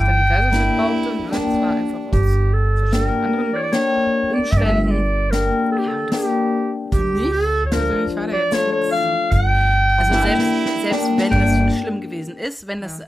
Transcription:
Already playing: G1 G5
0.51 A#3 D4 E4 G4, snare, closed hi-hat
1.31 A#3 D4 G4, snare, closed hi-hat
2.13 G1 G4, kick, closed hi-hat
2.54 A4
2.92 A#3 D4 G4 A#4, snare, closed hi-hat
3.53 C#5 D5
3.62 D5
3.72 A#3 D4 G4 C#5, snare, closed hi-hat
4.33 D5
4.51 G1 E5, kick, closed hi-hat
4.58 D5
4.65 E5
4.84 E5
4.91 D5
5.31 A#3 D4 G4 A#4, snare, closed hi-hat
5.71 A4
5.79 G4
5.88 A4
6.12 A#3 D4 G4, snare, closed hi-hat
6.92 D2 G4, kick, closed hi-hat
7.32 A4
7.66 C#5
7.71 F3 D4 F4 A#4, snare, closed hi-hat
8.33 D5
8.51 A3 D4 F4 C#5, snare, closed hi-hat
8.72 C#5
8.92 F5
9.31 G1 G5, kick, closed hi-hat
10.10 A#3 D4 E4 G4, snare
10.39 snare
10.66 snare
10.90 A#3 D4 G4, snare
11.18 snare
11.31 G1 A#3 D4 G4 G5, kick, crash

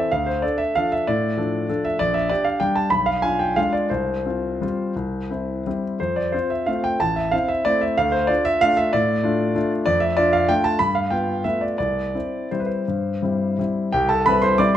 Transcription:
Already playing: E5
0.11 D2 F5
0.26 C5
0.42 D4 A4 D5
0.58 E5
0.75 F3 D4 A4 F5
0.92 E5
1.07 A2 D5
1.37 F3 D4 A4
1.69 F3 D4 A4
1.85 E5
1.99 A#1 D5
2.14 E5
2.29 D4 G4 D5
2.44 F5
2.60 G3 D4 G4 G5
2.75 A5
2.90 B1 B5
3.06 F5
3.22 D4 F4 G#5
3.39 G5
3.56 G#3 D4 F4 F5
3.73 D5
3.90 C2 C5
4.26 C4 F4
4.61 G3 C4 F4
4.96 C2
5.30 C4 E4
5.67 G3 C4 E4
6.00 F2 C5
6.16 D5
6.32 C4 F4 C5
6.50 E5
6.66 A3 C4 F4 F5
6.84 G5
7.00 A1 A5
7.16 E5
7.31 C4 E4 F5
7.48 E5
7.65 A3 C4 E4 D5
7.81 E5
7.97 D2 F5
8.12 C5
8.27 D4 F4 D5
8.45 E5
8.61 A3 D4 F4 F5
8.77 E5
8.93 A2 D5
9.23 A3 D4 F4
9.55 A3 D4 F4
9.86 F2 D5
10.00 E5
10.17 D4 F4 D5
10.33 F5
10.49 A3 D4 F4 G5
10.64 A5
10.79 G2 B5
10.95 F5
11.10 B3 F4 G5
11.44 A3 B3 F4 E5
11.61 D5
11.78 C2 D5
12.15 C4 E4
12.51 G3 C4 E4 C5
12.60 B4
12.66 C5
12.88 G2
13.22 G3 C4 E4
13.59 G3 C4 E4
13.92 C2 G4 G5
14.09 A4 A5
14.26 G3 C4 E4 B4 B5
14.42 C5 C6
14.58 G3 C4 E4 D5 D6

